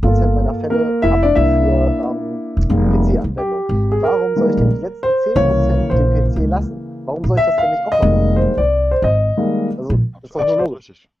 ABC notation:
X:1
M:4/4
L:1/16
Q:"Swing 16ths" 1/4=90
K:Cm
V:1 name="Grand piano"
z4 [B,B]2 [=E=e] [Dd] [Ee]4 z4 | z4 G3 A B6 c2 | _d3 c2 z6 z =e f2 _e- | e2 c d2 c e4 z4 d c |]
V:2 name="Grand piano" clef=bass
[B,F=A]6 z2 [B,D]8 | [E,G,A,B,]2 z8 [E,G,A,B,]2 z4 | [_D,=E,B,]16 | [E,G,A,B,]2 z6 [E,G,A,B,]2 z6 |]
V:3 name="Upright bass" clef=bass
G,,,3 z3 F,,,2 C,,4 z3 =E,,, | F,,,3 C,, z2 A,,,2 z3 B,,, z4 | C,,3 B,,,3 _D,,2 z3 B,,, z4 | F,,,3 C,,3 A,,,2 z3 B,,, z4 |]